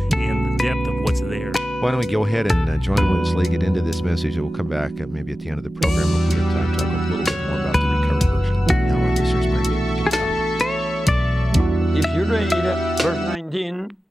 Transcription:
0.00 0.13 F#4 medium
0.09 2.46 B1 medium
0.09 2.92 D3 soft
0.09 2.93 A3 soft
0.09 2.94 B3 soft
0.09 0.57 A4 medium
0.09 kick loud
0.09 closed hi-hat medium
0.15 2.95 C#4 soft
0.15 2.96 F#4 medium
0.59 1.54 B4 medium
0.59 closed hi-hat soft
1.07 kick medium
1.07 closed hi-hat medium
1.54 2.50 B4 medium
1.54 finger snap medium
1.54 closed hi-hat soft
2.03 closed hi-hat soft
2.50 2.94 B1 medium
2.50 2.63 A4 medium
2.50 kick medium
2.50 closed hi-hat medium
2.95 4.36 E2 medium
2.95 5.78 E3 soft
2.95 5.79 G3 soft
2.95 5.80 B3 soft
2.95 5.32 B4 medium
2.95 kick loud
2.95 closed hi-hat medium
3.01 5.81 D4 soft
3.01 5.82 F#4 medium
3.45 closed hi-hat soft
3.93 closed hi-hat medium
5.81 7.70 E2 loud
5.81 8.64 E3 medium
5.81 8.64 G3 medium
5.81 8.66 G3 medium
5.81 8.65 B3 medium
5.81 7.22 D5 medium
5.81 8.66 F#5 medium
5.81 8.66 E6 medium
5.81 kick loud
5.81 closed hi-hat medium
5.81 crash medium
5.86 8.66 D4 medium
5.86 8.67 F#4 medium
6.31 closed hi-hat soft
6.79 closed hi-hat medium
7.26 7.74 C#5 medium
7.26 snare medium
7.26 closed hi-hat medium
7.74 8.18 D2 medium
7.74 8.72 B4 loud
7.74 closed hi-hat soft
8.21 8.65 F#1 medium
8.21 kick medium
8.21 closed hi-hat medium
8.66 11.03 B1 medium
8.66 11.49 E3 medium
8.66 11.50 A3 medium
8.66 11.51 B3 medium
8.66 10.06 F#4 medium
8.66 11.52 A4 medium
8.66 11.52 E5 medium
8.66 11.52 C#6 medium
8.66 kick loud
8.66 closed hi-hat medium
8.72 11.52 D4 medium
8.72 11.53 F#4 medium
9.16 closed hi-hat medium
9.65 closed hi-hat medium
10.06 10.12 G#4 medium
10.11 10.61 A4 medium
10.11 snare loud
10.11 closed hi-hat medium
10.60 11.08 C#5 medium
10.60 closed hi-hat soft
11.07 11.51 B1 medium
11.07 12.04 D5 loud
11.07 kick medium
11.07 closed hi-hat medium
11.52 13.35 E2 medium
11.52 13.35 G3 medium
11.52 13.35 B3 medium
11.52 13.35 D4 medium
11.52 13.35 F#5 medium
11.52 13.35 E6 medium
11.52 kick loud
11.52 closed hi-hat medium
11.58 13.35 E4 medium
11.58 13.35 F#4 medium
12.02 12.17 E5 loud
12.02 closed hi-hat medium
12.50 13.35 E5 loud
12.50 closed hi-hat medium
12.97 snare loud
12.97 closed hi-hat medium

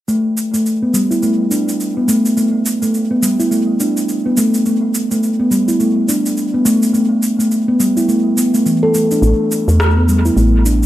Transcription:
0.08 0.24 A3 medium
0.08 cabasa soft
0.37 cabasa medium
0.54 0.60 A3 medium
0.54 cabasa soft
0.66 cabasa soft
0.82 0.89 B3 medium
0.94 1.10 G3 medium
0.94 cabasa medium
1.11 1.21 E4 medium
1.11 cabasa soft
1.23 1.50 A3 medium
1.23 cabasa soft
1.51 1.67 D4 medium
1.51 cabasa medium
1.69 cabasa soft
1.80 cabasa soft
1.97 2.03 B3 medium
2.08 2.18 A3 medium
2.08 cabasa medium
2.25 cabasa soft
2.37 2.53 A3 medium
2.37 cabasa soft
2.66 cabasa medium
2.82 2.89 A3 medium
2.82 cabasa soft
2.94 cabasa soft
3.11 3.17 B3 medium
3.22 3.39 G3 medium
3.22 cabasa medium
3.40 3.50 E4 medium
3.40 cabasa soft
3.51 3.78 A3 medium
3.51 cabasa soft
3.80 3.96 D4 medium
3.80 cabasa medium
3.97 cabasa soft
4.09 cabasa soft
4.26 4.32 B3 medium
4.37 4.47 A3 medium
4.37 cabasa medium
4.54 cabasa soft
4.66 4.82 A3 medium
4.66 cabasa soft
4.94 cabasa medium
5.11 5.18 A3 medium
5.11 cabasa soft
5.23 cabasa soft
5.40 5.46 B3 medium
5.51 5.67 G3 medium
5.51 cabasa medium
5.68 5.79 E4 medium
5.68 cabasa soft
5.80 6.07 A3 medium
5.80 cabasa soft
6.09 6.24 D4 medium
6.09 cabasa medium
6.26 cabasa soft
6.37 cabasa soft
6.54 6.61 B3 medium
6.65 6.75 A3 medium
6.65 cabasa medium
6.83 cabasa soft
6.94 7.10 A3 medium
6.94 cabasa soft
7.23 cabasa medium
7.39 7.46 A3 medium
7.39 cabasa soft
7.51 cabasa soft
7.68 7.75 B3 medium
7.80 7.96 G3 medium
7.80 cabasa medium
7.97 8.07 E4 medium
7.97 cabasa soft
8.08 8.24 A3 medium
8.08 cabasa soft
8.37 8.53 B3 medium
8.37 cabasa medium
8.54 8.65 A3 medium
8.54 cabasa soft
8.66 8.82 E3 medium
8.66 cabasa soft
8.83 8.94 A4 medium
8.94 9.04 A3 medium
8.94 cabasa medium
9.11 9.22 D4 medium
9.11 cabasa soft
9.22 9.34 A1 medium
9.22 9.39 A3 medium
9.22 cabasa soft
9.52 cabasa medium
9.68 10.30 E2 medium
9.68 9.75 A3 medium
9.68 cabasa soft
9.80 cross-stick medium
9.80 cabasa soft
9.97 10.03 B3 medium
10.09 10.25 G3 medium
10.09 cabasa medium
10.25 10.36 E4 medium
10.25 cabasa soft
10.37 10.86 A1 medium
10.37 10.64 A3 medium
10.37 cabasa soft
10.66 10.82 D4 medium
10.66 cabasa medium

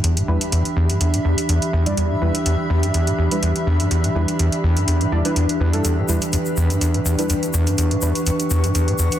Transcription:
0.00 0.18 E2 medium
0.00 9.19 E3 medium
0.00 9.19 D4 medium
0.00 5.83 G4 medium
0.00 9.19 G4 medium
0.00 7.34 E5 medium
0.00 6.21 B5 medium
0.00 closed hi-hat medium
0.17 0.23 A2 medium
0.17 closed hi-hat soft
0.28 0.39 E2 medium
0.28 0.35 G3 medium
0.28 0.35 D4 medium
0.28 0.35 E4 medium
0.28 0.35 B4 medium
0.41 closed hi-hat soft
0.52 0.63 E2 medium
0.52 closed hi-hat medium
0.65 closed hi-hat soft
0.77 0.91 E2 loud
0.90 0.99 G2 loud
0.90 closed hi-hat medium
1.01 1.15 E2 medium
1.01 closed hi-hat medium
1.14 1.20 A2 medium
1.14 closed hi-hat soft
1.25 1.36 E2 medium
1.38 closed hi-hat medium
1.49 1.60 E2 medium
1.49 closed hi-hat medium
1.62 closed hi-hat soft
1.73 1.88 E2 loud
1.86 1.96 G2 loud
1.86 1.96 G3 medium
1.86 1.96 D4 medium
1.86 1.96 E4 medium
1.86 1.96 D5 medium
1.86 closed hi-hat soft
1.97 2.12 E2 medium
1.97 closed hi-hat medium
2.11 2.17 A2 medium
2.22 2.32 E2 medium
2.22 2.33 G3 medium
2.22 2.33 D4 medium
2.22 2.33 E4 medium
2.22 2.33 B4 medium
2.35 closed hi-hat soft
2.46 2.57 E2 medium
2.46 closed hi-hat medium
2.70 2.85 E2 loud
2.83 2.92 G2 loud
2.83 closed hi-hat soft
2.94 3.09 E2 medium
2.94 closed hi-hat medium
3.07 3.13 A2 medium
3.07 closed hi-hat soft
3.18 3.29 E2 medium
3.31 3.38 G3 medium
3.31 3.38 D4 medium
3.31 3.38 E4 medium
3.31 3.38 B4 medium
3.31 closed hi-hat soft
3.43 3.53 E2 medium
3.43 closed hi-hat medium
3.56 closed hi-hat soft
3.67 3.81 E2 loud
3.80 3.89 G2 loud
3.80 closed hi-hat soft
3.91 4.06 E2 medium
3.91 closed hi-hat medium
4.04 4.10 A2 medium
4.04 closed hi-hat soft
4.15 4.26 E2 medium
4.15 4.22 G3 medium
4.15 4.22 D4 medium
4.15 4.22 E4 medium
4.15 4.22 B4 medium
4.28 closed hi-hat soft
4.39 4.50 E2 medium
4.39 closed hi-hat medium
4.52 closed hi-hat soft
4.64 4.78 E2 medium
4.77 4.86 G2 loud
4.77 closed hi-hat soft
4.88 5.02 E2 medium
4.88 closed hi-hat medium
5.01 5.07 A2 medium
5.01 closed hi-hat soft
5.12 5.23 E2 medium
5.12 5.19 G3 medium
5.12 5.19 D4 medium
5.12 5.19 E4 medium
5.12 5.19 D5 medium
5.25 5.35 G3 medium
5.25 5.35 D4 medium
5.25 5.35 E4 medium
5.25 5.35 B4 loud
5.25 closed hi-hat soft
5.36 5.47 E2 medium
5.36 closed hi-hat medium
5.49 closed hi-hat soft
5.60 5.75 E2 loud
5.60 5.71 G3 medium
5.60 5.71 D4 medium
5.60 5.71 E4 medium
5.60 5.71 B4 medium
5.73 5.83 G2 loud
5.73 5.83 G3 loud
5.73 5.83 D4 medium
5.73 5.83 E4 medium
5.73 5.83 A4 loud
5.73 closed hi-hat soft
5.85 5.99 E2 medium
5.85 9.19 B4 medium
5.85 closed hi-hat medium
5.85 shaker medium
5.98 6.04 A2 medium
6.06 6.20 E2 medium
6.06 6.20 G3 medium
6.06 6.20 D4 medium
6.06 6.20 E4 medium
6.06 6.20 B4 medium
6.06 9.19 C#6 medium
6.06 shaker medium
6.22 closed hi-hat medium
6.22 shaker soft
6.33 6.37 E2 medium
6.33 closed hi-hat medium
6.33 shaker soft
6.45 shaker soft
6.57 6.72 E2 medium
6.57 shaker medium
6.70 6.79 G2 loud
6.70 closed hi-hat soft
6.70 shaker soft
6.81 6.96 E2 medium
6.81 closed hi-hat medium
6.81 shaker soft
6.94 7.00 A2 medium
6.94 closed hi-hat soft
7.06 7.16 E2 medium
7.06 shaker medium
7.19 7.25 G3 medium
7.19 7.25 D4 medium
7.19 7.25 E4 medium
7.19 7.25 B4 medium
7.19 9.19 F#5 medium
7.19 closed hi-hat soft
7.19 shaker soft
7.29 7.34 E2 medium
7.29 closed hi-hat medium
7.29 shaker medium
7.43 closed hi-hat soft
7.43 shaker soft
7.54 7.68 E2 loud
7.54 shaker loud
7.67 7.76 G2 medium
7.67 closed hi-hat soft
7.67 shaker soft
7.78 7.93 E2 medium
7.78 closed hi-hat medium
7.78 shaker soft
7.91 7.97 A2 medium
7.91 closed hi-hat soft
8.02 8.13 E2 medium
8.02 8.09 G3 medium
8.02 8.09 D4 medium
8.02 8.09 E4 medium
8.02 8.09 B4 medium
8.02 shaker medium
8.15 closed hi-hat soft
8.15 shaker soft
8.26 8.31 E2 medium
8.26 closed hi-hat medium
8.26 shaker soft
8.40 closed hi-hat soft
8.40 shaker soft
8.50 8.65 E2 loud
8.50 shaker medium
8.64 8.73 G2 loud
8.64 closed hi-hat soft
8.64 shaker soft
8.75 8.89 E2 medium
8.75 closed hi-hat medium
8.75 shaker soft
8.88 8.94 A2 medium
8.88 closed hi-hat soft
8.99 9.10 E2 medium
8.99 shaker medium
9.12 closed hi-hat soft
9.12 shaker soft

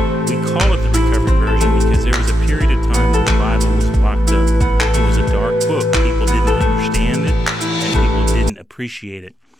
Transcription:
0.00 7.93 A2 medium
0.00 8.50 E3 medium
0.00 1.60 A3 loud
0.00 1.27 C4 medium
0.00 0.93 E4 medium
0.00 8.50 G4 medium
0.00 1.47 A4 medium
0.00 2.61 C5 medium
0.27 shaker medium
0.47 shaker soft
0.60 1.21 A1 medium
0.60 kick medium
0.60 clap medium
0.60 shaker soft
0.94 2.60 E4 medium
0.94 shaker medium
1.14 shaker soft
1.27 2.54 A1 medium
1.27 3.00 C4 medium
1.27 kick medium
1.27 shaker soft
1.47 3.13 A4 medium
1.61 3.27 A3 medium
1.61 shaker medium
1.81 shaker soft
1.94 kick medium
1.94 shaker soft
2.14 clap medium
2.27 shaker medium
2.47 shaker soft
2.61 3.21 A1 medium
2.61 4.27 E4 medium
2.61 kick loud
2.61 shaker soft
2.94 4.60 B3 medium
2.94 shaker medium
3.14 4.80 A4 medium
3.14 shaker soft
3.27 3.88 A1 medium
3.27 4.93 A3 loud
3.27 kick medium
3.27 clap medium
3.27 shaker soft
3.39 7.94 B4 medium
3.61 shaker medium
3.81 shaker soft
3.94 5.21 A1 loud
3.94 kick medium
3.94 shaker soft
4.27 5.94 E4 medium
4.27 shaker medium
4.47 shaker soft
4.61 6.27 B3 medium
4.61 kick loud
4.61 shaker soft
4.80 6.47 A4 medium
4.80 clap medium
4.94 6.60 A3 loud
4.94 shaker medium
5.14 shaker soft
5.27 kick medium
5.27 shaker soft
5.61 shaker medium
5.80 shaker soft
5.94 6.54 A1 medium
5.94 7.60 E4 medium
5.94 kick medium
5.94 clap medium
5.94 shaker soft
6.27 8.50 B3 medium
6.27 shaker medium
6.47 8.50 A4 medium
6.47 shaker soft
6.61 7.93 A3 medium
6.61 kick loud
6.61 reverse cymbal medium
6.61 shaker soft
6.94 7.08 E1 loud
6.94 shaker medium
7.14 shaker soft
7.27 kick medium
7.27 shaker soft
7.47 clap medium
7.61 8.50 E4 medium
7.61 shaker medium
7.81 shaker soft
7.92 8.50 A1 loud
7.92 8.50 A2 medium
7.92 8.50 E3 medium
7.92 8.50 A3 medium
7.92 8.50 D4 medium
7.92 8.50 G4 medium
7.92 kick loud
7.92 shaker soft
7.96 8.50 B4 medium
8.28 shaker medium

